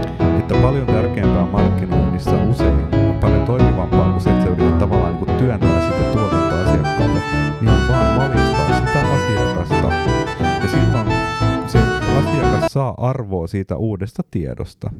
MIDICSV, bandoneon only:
0, 0, Header, 1, 2, 480
1, 0, Start_track
1, 0, Key_signature, 4, "major"
1, 0, Tempo, 339175
1, 774, Time_signature, 3, 2, 24, 8
1, 7975, Key_signature, 1, "minor"
1, 17940, End_track
2, 0, Start_track
2, 0, Title_t, "Bandoneon"
2, 0, Program_c, 0, 23
2, 7979, Note_on_c, 0, 76, 75
2, 8006, Note_on_c, 0, 64, 58
2, 8329, Note_off_c, 0, 64, 0
2, 8347, Note_on_c, 0, 72, 65
2, 8350, Note_off_c, 0, 76, 0
2, 8364, Note_on_c, 0, 60, 54
2, 8678, Note_off_c, 0, 72, 0
2, 8687, Note_off_c, 0, 60, 0
2, 8720, Note_on_c, 0, 74, 64
2, 8731, Note_on_c, 0, 62, 45
2, 8938, Note_on_c, 0, 76, 77
2, 8939, Note_off_c, 0, 62, 0
2, 8944, Note_on_c, 0, 64, 58
2, 8957, Note_off_c, 0, 74, 0
2, 9165, Note_off_c, 0, 64, 0
2, 9186, Note_off_c, 0, 76, 0
2, 9187, Note_on_c, 0, 78, 63
2, 9197, Note_on_c, 0, 66, 49
2, 9407, Note_off_c, 0, 78, 0
2, 9412, Note_off_c, 0, 66, 0
2, 9440, Note_on_c, 0, 64, 57
2, 9444, Note_on_c, 0, 76, 80
2, 9543, Note_off_c, 0, 64, 0
2, 9547, Note_off_c, 0, 76, 0
2, 9677, Note_on_c, 0, 79, 76
2, 9685, Note_on_c, 0, 67, 61
2, 9891, Note_off_c, 0, 79, 0
2, 9895, Note_off_c, 0, 67, 0
2, 9907, Note_on_c, 0, 81, 70
2, 9919, Note_on_c, 0, 69, 57
2, 9994, Note_off_c, 0, 81, 0
2, 10001, Note_off_c, 0, 69, 0
2, 10005, Note_on_c, 0, 83, 59
2, 10099, Note_off_c, 0, 83, 0
2, 10102, Note_on_c, 0, 81, 77
2, 10114, Note_on_c, 0, 69, 57
2, 10580, Note_off_c, 0, 81, 0
2, 10587, Note_off_c, 0, 69, 0
2, 10860, Note_on_c, 0, 78, 87
2, 10864, Note_on_c, 0, 66, 65
2, 11192, Note_off_c, 0, 66, 0
2, 11221, Note_on_c, 0, 76, 77
2, 11225, Note_off_c, 0, 78, 0
2, 11234, Note_on_c, 0, 64, 58
2, 11549, Note_off_c, 0, 76, 0
2, 11556, Note_off_c, 0, 64, 0
2, 11596, Note_on_c, 0, 78, 73
2, 11610, Note_on_c, 0, 66, 62
2, 11696, Note_off_c, 0, 78, 0
2, 11708, Note_off_c, 0, 66, 0
2, 11839, Note_on_c, 0, 79, 92
2, 11841, Note_on_c, 0, 67, 70
2, 12046, Note_off_c, 0, 67, 0
2, 12067, Note_off_c, 0, 79, 0
2, 12074, Note_on_c, 0, 69, 61
2, 12079, Note_on_c, 0, 81, 82
2, 12283, Note_off_c, 0, 69, 0
2, 12308, Note_off_c, 0, 81, 0
2, 12326, Note_on_c, 0, 78, 88
2, 12330, Note_on_c, 0, 66, 70
2, 12425, Note_off_c, 0, 78, 0
2, 12428, Note_off_c, 0, 66, 0
2, 12539, Note_on_c, 0, 81, 87
2, 12541, Note_on_c, 0, 69, 66
2, 12757, Note_off_c, 0, 81, 0
2, 12758, Note_off_c, 0, 69, 0
2, 12786, Note_on_c, 0, 71, 62
2, 12793, Note_on_c, 0, 83, 85
2, 13459, Note_off_c, 0, 71, 0
2, 13463, Note_off_c, 0, 83, 0
2, 13753, Note_on_c, 0, 81, 88
2, 13766, Note_on_c, 0, 69, 63
2, 13860, Note_off_c, 0, 81, 0
2, 13870, Note_off_c, 0, 69, 0
2, 14010, Note_on_c, 0, 79, 75
2, 14023, Note_on_c, 0, 67, 61
2, 14223, Note_off_c, 0, 79, 0
2, 14230, Note_off_c, 0, 67, 0
2, 14255, Note_on_c, 0, 71, 63
2, 14260, Note_on_c, 0, 83, 72
2, 14466, Note_off_c, 0, 71, 0
2, 14469, Note_off_c, 0, 83, 0
2, 14522, Note_on_c, 0, 81, 73
2, 14523, Note_on_c, 0, 69, 55
2, 14618, Note_off_c, 0, 81, 0
2, 14619, Note_off_c, 0, 69, 0
2, 14764, Note_on_c, 0, 79, 83
2, 14777, Note_on_c, 0, 67, 64
2, 14961, Note_off_c, 0, 79, 0
2, 14968, Note_off_c, 0, 67, 0
2, 15005, Note_on_c, 0, 66, 61
2, 15009, Note_on_c, 0, 78, 76
2, 15421, Note_off_c, 0, 66, 0
2, 15468, Note_off_c, 0, 78, 0
2, 15479, Note_on_c, 0, 76, 69
2, 15495, Note_on_c, 0, 64, 60
2, 15574, Note_off_c, 0, 76, 0
2, 15586, Note_off_c, 0, 64, 0
2, 15699, Note_on_c, 0, 81, 82
2, 15700, Note_on_c, 0, 69, 58
2, 16344, Note_off_c, 0, 81, 0
2, 16345, Note_off_c, 0, 69, 0
2, 16637, Note_on_c, 0, 78, 86
2, 16638, Note_on_c, 0, 66, 66
2, 16957, Note_off_c, 0, 78, 0
2, 16958, Note_off_c, 0, 66, 0
2, 16990, Note_on_c, 0, 63, 62
2, 16998, Note_on_c, 0, 75, 82
2, 17315, Note_off_c, 0, 63, 0
2, 17319, Note_off_c, 0, 75, 0
2, 17343, Note_on_c, 0, 64, 57
2, 17352, Note_on_c, 0, 76, 76
2, 17561, Note_off_c, 0, 64, 0
2, 17566, Note_off_c, 0, 76, 0
2, 17594, Note_on_c, 0, 66, 62
2, 17598, Note_on_c, 0, 78, 81
2, 17808, Note_off_c, 0, 66, 0
2, 17810, Note_off_c, 0, 78, 0
2, 17853, Note_on_c, 0, 76, 69
2, 17857, Note_on_c, 0, 64, 57
2, 17940, Note_off_c, 0, 64, 0
2, 17940, Note_off_c, 0, 76, 0
2, 17940, End_track
0, 0, End_of_file